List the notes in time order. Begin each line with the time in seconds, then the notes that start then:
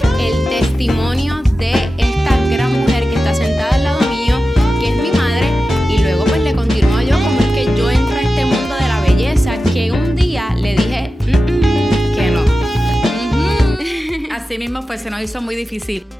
0.03 F1 D#3 A3 C4 D#4 F4 G4 C5, kick, closed hi-hat
0.18 muted clean electric guitar stroke
0.32 D#2, muted clean electric guitar stroke, closed hi-hat
0.46 A3 C4 F4
0.60 C2, muted clean electric guitar stroke, snare, closed hi-hat
0.74 muted clean electric guitar stroke
0.89 F1 D#3 A3 C4 F4, closed hi-hat
1.17 closed hi-hat
1.31 muted clean electric guitar stroke
1.45 F1, kick, closed hi-hat
1.59 muted clean electric guitar stroke
1.73 D#3 A3 C4 F4, snare, closed hi-hat
1.87 muted clean electric guitar stroke
2.02 G4, muted clean electric guitar stroke, kick, snare, closed hi-hat
2.16 D2, snare
2.29 D#2 D#3 A#3 C#4 F4 G4, kick, closed hi-hat
2.58 C3, muted clean electric guitar stroke, closed hi-hat
2.72 A#3 C#4 G4
2.87 C#2 A#4, muted clean electric guitar stroke, snare, closed hi-hat
3.01 muted clean electric guitar stroke
3.15 D#2 D#3 A#3 C#4 G4 C#5, closed hi-hat
3.43 D#5, closed hi-hat
3.58 muted clean electric guitar stroke
3.72 D#2 C#5, kick, closed hi-hat
3.86 muted clean electric guitar stroke
4.00 D#3 A#3 C#4 G4 A#4, snare, closed hi-hat
4.14 muted clean electric guitar stroke
4.28 C2, muted clean electric guitar stroke, kick, closed hi-hat
4.55 A#1 F3 G#3 C4 D4 F4 G#4 A#4, kick, closed hi-hat
4.71 muted clean electric guitar stroke
4.85 G#1, muted clean electric guitar stroke, closed hi-hat
4.99 G#3 D4
5.13 F2, muted clean electric guitar stroke, snare, closed hi-hat
5.27 muted clean electric guitar stroke
5.41 A#1 F3 G#3 D4, closed hi-hat
5.69 F1 D#3 A3 C4 D#4 G4 A4, closed hi-hat
5.84 muted clean electric guitar stroke
5.97 D#2, kick, closed hi-hat
6.12 muted clean electric guitar stroke
6.26 D2 D#3 A3 C4, snare, closed hi-hat
6.40 muted clean electric guitar stroke
6.54 C2, muted clean electric guitar stroke, high tom
6.69 snare
6.81 A#1 F3 G#3 C4 D4 F4 G#4, kick, crash
6.96 muted clean electric guitar stroke
7.10 G2 G#4, muted clean electric guitar stroke, kick
7.24 G#3 D4
7.38 G#1, muted clean electric guitar stroke, snare, closed hi-hat
7.53 muted clean electric guitar stroke
7.67 A#1 F3 G#3 D4
7.95 A#4, kick, closed hi-hat
8.09 G#4, muted clean electric guitar stroke
8.23 A#1 G#4
8.37 muted clean electric guitar stroke
8.51 F3 G#3 D4 F4, snare, closed hi-hat
8.66 muted clean electric guitar stroke
8.80 D2 F4, muted clean electric guitar stroke, snare
9.07 A#1 F3 G#3 C4 D4 F4 G#4, kick, closed hi-hat
9.23 muted clean electric guitar stroke
9.36 G#1, muted clean electric guitar stroke, kick
9.50 G#3 D4
9.64 F2, muted clean electric guitar stroke, snare, closed hi-hat
9.79 muted clean electric guitar stroke
9.92 A#1 F3 G#3 D4
10.21 kick, closed hi-hat
10.36 muted clean electric guitar stroke
10.49 A#1
10.64 muted clean electric guitar stroke
10.77 F3 G#3 D4, snare, closed hi-hat
10.92 muted clean electric guitar stroke
11.05 muted clean electric guitar stroke
11.20 G#1, snare
11.33 A#1 F3 G#3 C4 D4 F4 G#4, kick, closed hi-hat
11.48 muted clean electric guitar stroke
11.62 G2 G#4, muted clean electric guitar stroke, kick
11.76 G#3 D4
11.90 G#1, muted clean electric guitar stroke, snare, closed hi-hat
12.05 muted clean electric guitar stroke
12.18 A#1 F3 G#3 D4
12.47 A#4, kick, closed hi-hat
12.61 G#4, muted clean electric guitar stroke
12.75 A#1 G#4
12.89 muted clean electric guitar stroke
13.03 F3 G#3 D4 F4, snare, closed hi-hat
13.17 muted clean electric guitar stroke
13.31 D2 A#4, muted clean electric guitar stroke
13.47 snare
13.59 A#1 F3 G#3 C4 D4 F4 G#4, kick, closed hi-hat
13.74 muted clean electric guitar stroke